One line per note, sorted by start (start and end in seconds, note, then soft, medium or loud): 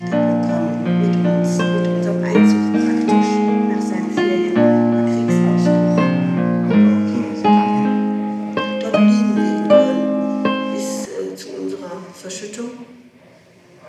0.00 0.84 F3 medium
0.00 2.35 F4 medium
0.11 2.31 A#2 medium
0.11 0.47 D4 soft
0.49 1.23 D4 soft
0.85 2.35 F3 medium
1.24 2.31 D4 soft
1.59 2.34 C5 medium
2.35 4.50 G#2 medium
2.35 3.07 A#4 medium
2.74 3.47 A#3 soft
2.74 4.17 D#4 soft
3.08 4.51 G#3 medium
3.08 4.54 G#4 medium
3.48 4.55 A#3 medium
4.17 6.72 F4 loud
4.55 6.36 A#2 medium
4.55 4.91 D4 soft
4.92 5.64 D4 soft
5.28 6.73 F3 medium
5.65 6.69 D4 soft
5.98 6.36 C3 medium
5.98 6.70 C5 medium
6.37 6.73 A#2 medium
6.70 8.93 G#2 medium
6.70 7.44 A#4 medium
7.44 8.93 G#3 medium
7.44 8.56 G#4 medium
7.84 8.93 C4 soft
8.57 8.93 C5 medium
8.94 11.05 G#3 medium
8.94 9.69 D#5 medium
9.36 11.05 D#4 soft
9.36 11.05 G#4 soft
9.70 11.05 C4 medium
9.70 10.45 D5 loud
10.45 11.05 C5 medium